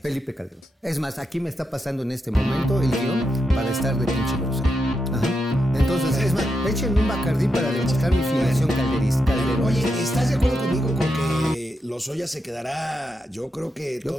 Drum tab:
HH |x---x---x---x---|o---o---o---o---|o---o---o---o---|o---o---o---o---|
SD |----------------|----o----o--o---|----o----o-oo---|----o------oo---|
BD |----------------|o-------o-------|o-------o-------|o-------o-------|

HH |o---o---o-------|
SD |----o------oo-oo|
BD |o-------o-------|